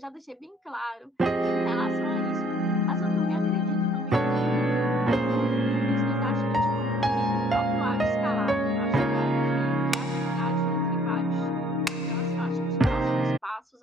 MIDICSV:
0, 0, Header, 1, 4, 480
1, 0, Start_track
1, 0, Key_signature, -4, "minor"
1, 0, Tempo, 967742
1, 607, Time_signature, 4, 2, 24, 8
1, 6635, End_track
2, 0, Start_track
2, 0, Title_t, "Grand piano"
2, 0, Program_c, 0, 0
2, 593, Note_on_c, 0, 53, 62
2, 601, Note_on_c, 0, 60, 64
2, 608, Note_on_c, 0, 67, 60
2, 616, Note_on_c, 0, 68, 63
2, 624, Note_on_c, 0, 75, 77
2, 697, Control_c, 0, 64, 127
2, 2020, Note_off_c, 0, 53, 0
2, 2024, Note_off_c, 0, 60, 0
2, 2028, Note_off_c, 0, 67, 0
2, 2032, Note_off_c, 0, 68, 0
2, 2036, Note_off_c, 0, 75, 0
2, 2041, Note_on_c, 0, 47, 69
2, 2045, Note_on_c, 0, 59, 66
2, 2049, Note_on_c, 0, 62, 66
2, 2052, Note_on_c, 0, 69, 66
2, 2055, Control_c, 0, 64, 0
2, 2056, Note_on_c, 0, 73, 75
2, 2146, Control_c, 0, 64, 127
2, 2512, Note_on_c, 0, 46, 66
2, 2520, Note_on_c, 0, 58, 62
2, 2524, Note_off_c, 0, 47, 0
2, 2526, Note_off_c, 0, 59, 0
2, 2528, Note_off_c, 0, 62, 0
2, 2528, Note_on_c, 0, 61, 63
2, 2530, Note_off_c, 0, 69, 0
2, 2532, Note_off_c, 0, 73, 0
2, 2534, Control_c, 0, 64, 0
2, 2536, Note_on_c, 0, 68, 60
2, 2543, Note_on_c, 0, 72, 76
2, 2614, Control_c, 0, 64, 127
2, 3247, Note_on_c, 0, 82, 66
2, 3470, Note_off_c, 0, 82, 0
2, 3486, Note_on_c, 0, 80, 65
2, 3710, Note_off_c, 0, 80, 0
2, 3727, Note_on_c, 0, 77, 68
2, 3950, Note_off_c, 0, 77, 0
2, 3968, Note_on_c, 0, 75, 64
2, 4191, Note_off_c, 0, 75, 0
2, 4207, Note_on_c, 0, 73, 67
2, 4420, Note_off_c, 0, 46, 0
2, 4424, Note_off_c, 0, 58, 0
2, 4428, Note_off_c, 0, 61, 0
2, 4430, Note_off_c, 0, 73, 0
2, 4432, Note_off_c, 0, 68, 0
2, 4432, Note_on_c, 0, 49, 71
2, 4436, Note_off_c, 0, 72, 0
2, 4439, Note_on_c, 0, 58, 63
2, 4447, Note_on_c, 0, 63, 61
2, 4454, Control_c, 0, 64, 0
2, 4455, Note_on_c, 0, 65, 64
2, 4462, Note_on_c, 0, 73, 72
2, 4530, Control_c, 0, 64, 127
2, 6340, Note_off_c, 0, 49, 0
2, 6343, Note_off_c, 0, 58, 0
2, 6347, Note_off_c, 0, 63, 0
2, 6351, Note_off_c, 0, 65, 0
2, 6351, Note_on_c, 0, 48, 72
2, 6355, Note_off_c, 0, 73, 0
2, 6359, Note_on_c, 0, 58, 61
2, 6367, Note_on_c, 0, 62, 51
2, 6373, Control_c, 0, 64, 0
2, 6375, Note_on_c, 0, 67, 66
2, 6382, Note_on_c, 0, 72, 72
2, 6399, Note_on_c, 0, 63, 65
2, 6405, Note_off_c, 0, 62, 0
2, 6466, Control_c, 0, 64, 127
2, 6635, Note_off_c, 0, 48, 0
2, 6635, Note_off_c, 0, 58, 0
2, 6635, Note_off_c, 0, 63, 0
2, 6635, Note_off_c, 0, 67, 0
2, 6635, Note_off_c, 0, 72, 0
2, 6635, End_track
3, 0, Start_track
3, 0, Title_t, "Ambient pad"
3, 0, Program_c, 1, 92
3, 607, Note_on_c, 1, 56, 67
3, 607, Note_on_c, 1, 79, 87
3, 608, Note_on_c, 1, 53, 77
3, 609, Note_on_c, 1, 63, 70
3, 2033, Note_off_c, 1, 53, 0
3, 2033, Note_off_c, 1, 56, 0
3, 2033, Note_off_c, 1, 79, 0
3, 2034, Note_off_c, 1, 63, 0
3, 2045, Note_on_c, 1, 71, 86
3, 2046, Note_on_c, 1, 62, 64
3, 2047, Note_on_c, 1, 57, 74
3, 2522, Note_off_c, 1, 57, 0
3, 2522, Note_off_c, 1, 62, 0
3, 2522, Note_off_c, 1, 71, 0
3, 2527, Note_on_c, 1, 70, 85
3, 2528, Note_on_c, 1, 56, 78
3, 2529, Note_on_c, 1, 61, 72
3, 4428, Note_off_c, 1, 56, 0
3, 4447, Note_on_c, 1, 53, 80
3, 4448, Note_on_c, 1, 63, 70
3, 6348, Note_off_c, 1, 53, 0
3, 6349, Note_off_c, 1, 61, 0
3, 6349, Note_off_c, 1, 63, 0
3, 6364, Note_on_c, 1, 60, 72
3, 6365, Note_on_c, 1, 51, 80
3, 6635, Note_off_c, 1, 51, 0
3, 6635, Note_off_c, 1, 60, 0
3, 6635, Note_off_c, 1, 70, 0
3, 6635, End_track
4, 0, Start_track
4, 0, Title_t, "Drums"
4, 4927, Note_on_c, 9, 26, 107
4, 4977, Note_off_c, 9, 26, 0
4, 5888, Note_on_c, 9, 26, 112
4, 5937, Note_off_c, 9, 26, 0
4, 6367, Note_on_c, 9, 36, 96
4, 6417, Note_off_c, 9, 36, 0
4, 6635, End_track
0, 0, End_of_file